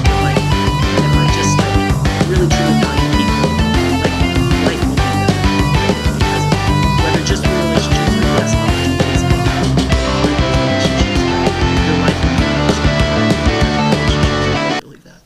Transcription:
<<
  \new Staff \with { instrumentName = "Lead electric guitar" } { \time 4/4 \key g \major \tempo 4 = 195 <g' g''>4 <a' a''>8 <b' b''>8 <b' b''>8 <c'' c'''>8 <b' b''>4 | <b' b''>4 <g' g''>4 r2 | <fis' fis''>4 <a' a''>8 <b' b''>8 <b' b''>4. <a' a''>8 | <f' f''>8 <a' a''>8 <a' a''>8 <f' f''>2 r8 |
<g' g''>4 <fis' fis''>8 <b' b''>4 <a' a''>8 <b' b''>8 r8 | <a' a''>4 <g' g''>8 <b' b''>4 <a' a''>8 <b' b''>8 r8 | <e' e''>4 <d' d''>8 <g' g''>8 <fis' fis''>4 <e' e''>4 | <f' f''>2. r4 |
<e' e''>8 <d' d''>4 <e' e''>4 <e' e''>4 <f' f''>8~ | <f' f''>8 <a' a''>8 <g' g''>8 <a' a''>4. r4 | <e' e''>8 <d' d''>4 <e' e''>4 <e' e''>4 <fis' fis''>8~ | <fis' fis''>8 <a' a''>8 <e' e''>8 <fis' fis''>4. <e' e''>8 <fis' fis''>8 | }
  \new Staff \with { instrumentName = "Overdriven electric guitar" } { \clef bass \time 4/4 \key g \major <g, d g>8 <g, d>8 <g, d>8 <g, d g>8 <g, d>8 <g, d g>8 <g, d>8 <g, d>8 | <g, d g>8 <g, d>8 <g, d g>8 <g, d>8 <g, d>8 <g, d g>8 <g, d>8 <g, d>8 | <d a d'>8 <d a>8 <d a>8 <d a d'>8 <d a>8 <d a d'>8 <d a>8 <d a>8 | <f, c f>8 <f, c>8 <f, c f>8 <f, c>8 <f, c>8 <f, c f>8 <f, c>8 <f, c>8 |
<g, d g>8 <g, d>8 <g, d>8 <g, d g>8 <g, d>8 <g, d g>8 <g, d>8 <g, d>8 | <g, d g>8 <g, d>8 <g, d g>8 <g, d>8 <g, d>8 <g, d g>8 <g, d>8 <g, d>8 | <d a d'>8 <d a>8 <d a>8 <d a d'>8 <d a>8 <d a d'>8 <d a>8 <d a>8 | <f, c f>8 <f, c>8 <f, c f>8 <f, c>8 <f, c>8 <f, c f>8 <f, c>8 <f, c>8 |
<c g c'>4 <c g c'>8 <c g c'>8 <c g c'>4 <c g c'>8 <c g c'>8 | <f, c f>4 <f, c f>8 <f, c f>8 <f, c f>4 <f, c f>8 <f, c f>8 | <d a d'>4 <d a d'>8 <d a d'>8 <d a d'>4 <d a d'>8 <d a d'>8 | <d a d'>4 <d a d'>8 <d a d'>8 <d a d'>4 <d a d'>8 <d a d'>8 | }
  \new Staff \with { instrumentName = "Picked electric bass" } { \clef bass \time 4/4 \key g \major g,,4 g,,8 g,8 c,8 g,,8 d,4 | g,,4 g,,8 g,8 c,8 g,,8 d,4 | d,4 d,8 d8 g,8 d,8 e,4 | f,,4 f,,8 f,8 a,,8 f,,8 c,4 |
g,,4 g,,8 g,8 c,8 g,,8 d,4 | g,,4 g,,8 g,8 c,8 g,,8 d,4 | d,4 d,8 d8 g,8 d,8 a,4 | f,,4 f,,8 f,8 a,,8 f,,8 c,4 |
c,8 c,8 c,8 c,8 c,8 g,8 c,8 g,8 | f,,8 f,,8 f,,8 f,,8 f,,4 f,,8 e,8 | d,8 d,8 d,8 d,8 d,8 a,8 d,8 a,8 | d,8 d,8 d,8 d,8 fis,,4 r4 | }
  \new DrumStaff \with { instrumentName = "Drums" } \drummode { \time 4/4 <hho bd>8 hho8 <hho sn>8 <hho bd>8 <hho bd>8 <hho bd>8 <hho sn>8 <hho bd>8 | <hho bd>8 hho8 <hho sn>8 <hho bd>8 <hho bd>8 <hho bd>8 <hho sn>8 <hho bd>8 | <hho bd>8 hho8 <hho sn>8 <hho bd>8 <hho bd>8 <hho bd>8 <hho sn>8 <hho bd>8 | <hho bd>8 hho8 <hho sn>8 <hho bd>8 <hho bd>8 <hho bd>8 <hho sn>8 <hho bd>8 |
<hho bd>8 hho8 <hho sn>8 <hho bd>8 <hho bd>8 <hho bd>8 <hho sn>8 <hho bd>8 | <hho bd>8 hho8 <hho sn>8 <hho bd>8 <hho bd>8 <hho bd>8 <hho sn>8 <hho bd>8 | <hho bd>8 hho8 <hho sn>8 <hho bd>8 <hho bd>8 <hho bd>8 <hho sn>8 <hho bd>8 | <hho bd>8 hho8 <hho sn>8 <hho bd>8 <hho bd>8 <hho bd>8 sn8 sn8 |
<cymc bd>4 <cymc sn>8 bd8 <cymc bd>4 <cymc sn>8 bd8 | <cymc bd>4 <cymc sn>8 bd8 <cymc bd>4 <cymc sn>8 bd8 | <cymc bd>4 <cymc sn>8 bd8 <cymc bd>4 <cymc sn>8 bd8 | <cymc bd>4 <cymc sn>8 bd8 <cymc bd>4 r4 | }
>>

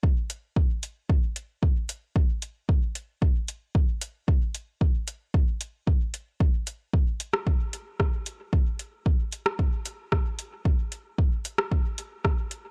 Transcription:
\new DrumStaff \with { instrumentName = "Drums" } \drummode { \time 4/4 \tempo 4 = 113 bd8 hh8 bd8 hh8 bd8 hh8 bd8 hh8 | bd8 hh8 bd8 hh8 bd8 hh8 bd8 hh8 | bd8 hh8 bd8 hh8 bd8 hh8 bd8 hh8 | bd8 hh8 bd8 hh16 ss16 bd8 hh8 <bd ss>8 hh8 |
bd8 hh8 bd8 hh16 ss16 bd8 hh8 <bd ss>8 hh8 | bd8 hh8 bd8 hh16 ss16 bd8 hh8 <bd ss>8 hh8 | }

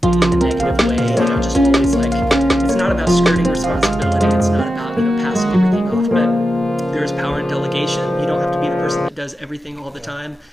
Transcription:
<<
  \new Staff \with { instrumentName = "Synth pluck" } { \time 4/4 \key bes \minor \tempo 4 = 158 f'4 bes'8 f''8 f'''8 f''8 des''4 | f'4 des''8 f''8 f'''8 f''8 des''4 | f'4 c''8 f''8 f'''8 f''8 c''4 | r1 |
r1 | r1 | }
  \new Staff \with { instrumentName = "Nylon-string guitar" } { \time 4/4 \key bes \minor f4 c'4 bes4 bes4 | des'4 bes4 des'4 bes4 | f4 c'4 aes4 aes4 | c'4 bes4 aes8 ges8 aes8 bes8 |
bes2. r4 | r1 | }
  \new Staff \with { instrumentName = "Brass ensemble" } { \clef bass \time 4/4 \key bes \minor << { <f f'>1~ | <f f'>1~ | <f f'>1 | <ges ges'>1 |
<des f bes f'>1~ | <des f bes f'>1 | } \\ { <des bes>1~ | <des bes>1 | <c aes>1 | <ees bes>1 |
r1 | r1 | } >> }
  \new Staff \with { instrumentName = "Brass ensemble" } { \clef bass \time 4/4 \key bes \minor r4. <des, bes, f>16 r4 r16 <des, bes, f>4 | r1 | r4. <c, aes, f>16 r4 r16 <c, aes, f>4 | r1 |
<des, bes, f>1~ | <des, bes, f>1 | }
  \new Staff \with { instrumentName = "808-style bass" } { \clef bass \time 4/4 \key bes \minor bes,,8. des,8 r8 bes,,8 des,16 bes,8 r8 bes,,8 | bes,,8. bes,,4 bes,,8. bes,,8 r8 bes,,8 | f,,8. f,,8 ees,,16 f,,16 aes,,8. f,4 f,8 | r1 |
r1 | r1 | }
  \new DrumStaff \with { instrumentName = "Drums" } \drummode { \time 4/4 hh16 hh16 <hh sn>16 hh16 hh16 hh16 hh8 <hh sn>16 hh16 hh16 hh16 hh16 hh8. | hh16 hh16 <hh sn>16 hh16 hh16 hh16 hh8 <hh sn>16 hh16 <hh sn>16 hh16 hh16 hh8. | hh16 hh16 <hh sn>16 hh16 hh16 hh16 hh8 <hh sn>16 hh16 hh16 hh16 hh16 hh8. | r4 r4 r4 r4 |
r4 r4 r4 r4 | r4 r4 r4 r4 | }
>>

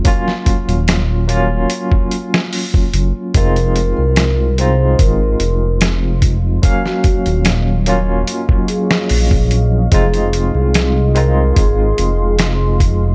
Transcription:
<<
  \new Staff \with { instrumentName = "Ambient pad" } { \time 4/4 \key f \phrygian \tempo 4 = 73 << { r1 | <aes' c'''>1 | <ges des'''>1 | <aes' c'''>1 | } \\ { r1 | <ees'' f''>1~ | <ees'' f''>1~ | <ees'' f''>1 | } >> }
  \new Staff \with { instrumentName = "Vibraphone" } { \time 4/4 \key f \phrygian r1 | bes'8. bes'8. c''8 bes'4 r4 | r16 ges'8. r4. aes'4~ aes'16 r16 | aes'8. aes'8. bes'8 aes'4 r4 | }
  \new Staff \with { instrumentName = "Tine electric piano" } { \time 4/4 \key f \phrygian <ges bes des' f'>4. <ges bes des' f'>2~ <ges bes des' f'>8 | <aes c' ees' f'>4. <aes c' ees' f'>2~ <aes c' ees' f'>8 | <ges bes des' f''>4. <ges bes des' f'>2~ <ges bes des' f'>8 | <aes c' ees' f'>4. <aes c' ees' f'>2~ <aes c' ees' f'>8 | }
  \new Staff \with { instrumentName = "Detuned saw bass" } { \clef bass \time 4/4 \key f \phrygian r8. ees,,4~ ees,,16 r4. ges,,16 r16 | f,,8. c,4~ c,16 aes,,8 f,,4. | r8. ees,,4~ ees,,16 r4 bes,,4 | f,,8. c,4~ c,16 aes,,8 f,,4. | }
  \new DrumStaff \with { instrumentName = "Drums" } \drummode { \time 4/4 <hh bd>16 sn16 <hh bd>16 hh16 <hh sn>8 hh8 hh16 bd16 hh16 sn16 hho16 bd16 hh8 | <hh bd>16 hh16 hh8 <hh sn>8 hh8 <hh bd>8 hh8 <hh sn>8 <hh bd>8 | <hh bd>16 sn16 <hh bd>16 hh16 <hh sn>8 hh8 hh16 bd16 hh16 sn16 hho16 bd16 hh8 | <hh bd>16 hh16 hh8 <hh sn>8 hh8 <hh bd>8 hh8 <hh sn>8 <hh bd>8 | }
>>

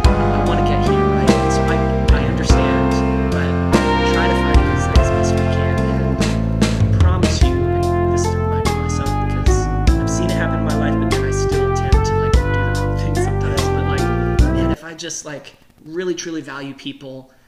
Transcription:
<<
  \new Staff \with { instrumentName = "Clean electric guitar" } { \time 6/8 \key f \major \tempo 4. = 49 r2. | r2. | r2. | f'4 a'8 gis'4 ges'8 |
e'4. g'4 a'8 | b'4 g'4 f'8 e'8 | }
  \new Staff \with { instrumentName = "Horn section" } { \time 6/8 \key f \major << { aes'8 f'8 g'8 g'4 r8 | r4. bes'4 g'8 | f'2 r4 | f'4 a'8 gis'4 ges'8 |
e'4 f'8 g'8 g'8 a'8 | b'8 r8 g'4. e'8 | } \\ { <b f'>4 r8 <bes e'>4. | r4. <d' f'>4. | <a c'>2 r4 | <a c'>4. <b d'>4. |
<a c'>4. r4. | <d' f'>4 <b d'>4. <g c'>8 | } >> }
  \new Staff \with { instrumentName = "Grand piano" } { \time 6/8 \key f \major <g, g aes f' b'>4. <bes c' e' g' c''>4. | <c a c' f' b' c''>4. <c bes d' f' c''>4. | <a f' c'' e''>2. | r2. |
r2. | r2. | }
  \new Staff \with { instrumentName = "Fingered electric bass" } { \clef bass \time 6/8 \key f \major g,,4 d,8 c,4 b,,8 | c,4 f,8 c,4 e,,8 | f,,4 c,8 a,,4 e,,8 | f,,4. e,,8 g,,8 gis,,8 |
a,,4. g,,8 f,,8 ges,,8 | g,,4. f,,8 bes,,8 b,,8 | }
  \new DrumStaff \with { instrumentName = "Drums" } \drummode { \time 6/8 <bd cymr>8 cymr8 cymr8 <cymr sn>8 cymr8 <bd cymr>8 | <bd cymr>8 cymr8 cymr8 <cymr sn>8 cymr8 <bd cymr>8 | <bd cymr>8 cymr8 cymr8 sn8 sn16 toml16 tomfh16 sn16 | <hh bd>8 hh8 hh8 <hh ss>8 hh8 <hh bd>8 |
<hh bd>8 hh8 hh8 <hh ss>8 <hh ss>8 <hh bd>8 | <hh bd>8 hh8 hh8 <hh ss>8 hh8 <hh bd>8 | }
>>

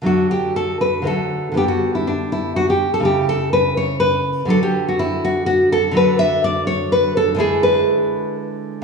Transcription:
\new Staff \with { instrumentName = "Nylon-string guitar" } { \time 3/4 \key d \major \tempo 4 = 123 << { fis'8 g'8 a'8 b'8 a'4 | g'16 fis'8 e'16 d'8 e'8 fis'16 g'8 a'16 | g'8 a'8 b'8 cis''8 b'4 | a'16 g'8 fis'16 e'8 fis'8 fis'8 a'8 |
\key d \lydian b'8 e''8 d''8 cis''8 b'8 a'8 | gis'8 b'4. r4 | } \\ { <d fis a>2 <d fis a>4 | <d g b>2. | <cis a e'>2. | <d fis d'>2. |
<d fis d'>2. | <d gis e'>2. | } >> }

